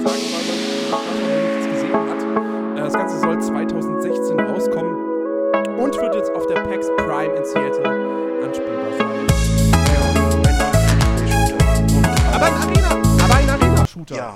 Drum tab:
CC |----------------|----------------|----------------|----------------|
HH |----------------|----------------|----------------|----------------|
SH |----------------|----------------|----------------|----------------|
CP |----------------|----------------|----------------|----------------|
BD |----------------|----------------|----------------|----------------|

CC |x---------------|----------------|
HH |-xox-xox-xox-xox|-xox-xox-xox-xox|
SH |xxxxxxxxxxxxxxxx|xxxxxxxxxxxxxxxx|
CP |----x------xx---|----x------xx---|
BD |o---o---o---o---|o---o---o---o---|